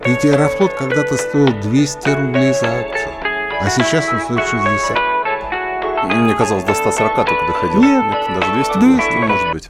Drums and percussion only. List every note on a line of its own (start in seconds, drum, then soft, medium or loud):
0.03 cajon bass medium
0.33 cajon slap loud
0.61 cajon bass medium
0.90 cajon bass medium
1.19 cajon bass loud
1.47 cajon slap loud
2.05 cajon bass loud
2.34 cajon bass loud
2.52 cajon slap soft
2.64 cajon slap medium
2.93 cajon bass medium
3.22 cajon bass medium
3.50 cajon bass medium
3.80 cajon slap loud
4.09 cajon slap soft
4.38 cajon slap soft
4.66 cajon bass medium
4.83 cajon slap soft
4.96 cajon slap loud
5.25 cajon slap soft
5.54 cajon bass medium
5.82 cajon bass medium
6.11 cajon slap loud
6.40 cajon slap soft
6.68 cajon bass loud
6.97 cajon bass loud
7.14 cajon slap soft
7.27 cajon slap loud
7.55 cajon bass medium
7.84 cajon bass medium
8.12 cajon bass loud
8.42 cajon slap loud
8.71 cajon slap soft
9.28 cajon bass medium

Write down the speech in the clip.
Ведь Аэрофлот когда-то стоил 200 рублей за акцию, а сейчас он стоит 60. Мне казалось, до 140 только доходил. Нет, Нет даже 200, 200 было? Ну, может быть.